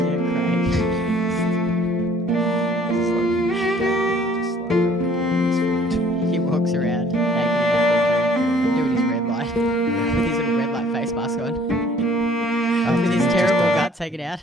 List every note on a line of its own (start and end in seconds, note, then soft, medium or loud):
0.00 0.34 F3 medium
0.00 0.18 A4 medium
0.17 0.81 A#3 medium
0.17 0.79 C4 medium
0.47 0.71 F3 medium
0.78 2.00 A3 medium
0.78 1.08 A4 medium
1.08 1.39 A3 medium
1.39 1.62 F3 medium
1.39 1.99 A4 medium
1.69 2.15 F3 medium
1.99 2.29 A3 medium
2.29 2.75 A#3 medium
2.29 2.92 D4 medium
2.89 3.13 A#3 medium
2.89 3.53 F4 medium
2.89 3.20 A#4 medium
3.20 3.79 A#3 medium
3.51 3.81 G4 medium
3.80 4.03 A#3 medium
3.80 4.38 G4 medium
3.80 4.11 A#4 medium
4.10 4.71 A#3 medium
4.70 5.17 F3 medium
4.70 4.84 F4 medium
4.70 5.01 A4 medium
5.01 5.62 C4 medium
5.01 6.19 C4 medium
5.31 5.55 F3 medium
5.62 5.92 A4 medium
5.91 6.22 A3 medium
6.22 6.46 F3 medium
6.22 6.83 A4 medium
6.53 6.99 F3 medium
6.83 7.14 A3 medium
7.13 7.60 A#3 medium
7.13 8.37 D4 loud
7.74 7.97 A#3 medium
7.74 8.04 A#4 medium
8.04 8.63 A#3 medium
8.36 8.95 C4 medium
8.65 8.88 A#3 medium
8.65 8.96 A#4 medium
8.95 9.42 A#3 medium
8.95 9.09 C4 medium
9.27 11.34 A#3 medium
9.56 10.03 A#3 medium
9.56 9.86 A#4 medium
9.87 10.47 D4 medium
10.17 10.40 A#3 medium
10.47 10.77 A#4 medium
10.78 11.07 A#3 medium
11.08 11.31 A#3 medium
11.08 11.68 A#4 medium
11.38 11.85 A#3 medium
11.69 11.83 A3 medium
11.69 11.99 D4 medium
11.98 12.68 A#3 medium
11.98 13.22 A#3 medium
12.89 13.83 F3 medium
12.89 13.20 A#4 medium
13.20 13.50 A#3 medium
13.20 13.89 D4 loud
13.50 13.80 A#4 medium
13.81 13.89 A#3 medium